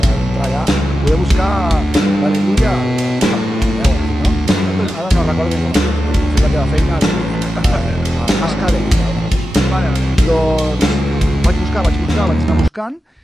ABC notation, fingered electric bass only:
X:1
M:4/4
L:1/8
Q:"Swing" 1/4=95
K:Bdor
V:1 name="Fingered electric bass" clef=bass
B,,,2 C,,2 D,,2 =G,,2 | B,,2 A,,2 D,,2 F,, z | E,,2 D,,2 C,,2 A,,,2 | E,,,2 G,,,2 A,,, z =C,,2 |
B,,,2 C,,2 D,,2 ^D,,2 |]